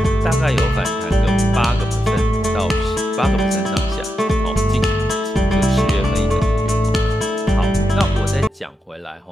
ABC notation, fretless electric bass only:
X:1
M:4/4
L:1/8
Q:"Swing 16ths" 1/4=113
K:Am
V:1 name="Fretless electric bass" clef=bass
G,,, C,,2 z A,,,4- | A,,, F,,,2 z4 z | z G,,,2 z F,,, C,, C,, F,,, | A,,,3 z A,,, G,,,3 |]